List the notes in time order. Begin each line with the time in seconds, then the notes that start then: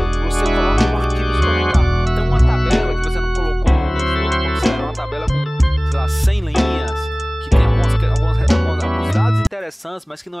Already playing: E1 G#3 D4 F#4
0.13 closed hi-hat
0.46 E4, closed hi-hat
0.78 B1 E3 G#3 D4 F#4 G4, snare, closed hi-hat
1.10 closed hi-hat
1.41 E2 F#3 G#3 D4 C5, closed hi-hat
1.74 E1 D5, kick, closed hi-hat
2.06 E5, closed hi-hat
2.38 B1 E5, kick, closed hi-hat
2.70 E1 E3 G#3 D4 F#4, snare, closed hi-hat
3.03 closed hi-hat
3.35 closed hi-hat
3.66 D2 D3 F#3 C4 E4 F#4, kick, closed hi-hat
3.96 B4, closed hi-hat
4.00 C5
4.15 A4
4.31 C5, closed hi-hat
4.48 A4
4.60 A1 C4 E4 F#4 B4, closed hi-hat
4.64 D3 C5, snare
4.79 A4
4.95 C5, closed hi-hat
5.12 A4
5.27 D3 C5, closed hi-hat
5.46 A4
5.59 D2 C5, kick, closed hi-hat
5.77 A4
5.92 A4, closed hi-hat
6.24 A1, kick, closed hi-hat
6.55 D2 D3 C4 E4 F#4 G#4, snare, closed hi-hat
6.60 A4
6.88 closed hi-hat
7.20 closed hi-hat
7.51 A1 A2 G3 B3 C#4, kick, closed hi-hat
7.84 closed hi-hat
8.16 closed hi-hat
8.48 E2 A2 G3 B3 C#4 F#4, snare, closed hi-hat
8.81 G3 B3 C#4 E4, closed hi-hat
9.10 D#4, closed hi-hat
9.14 A2 E4, snare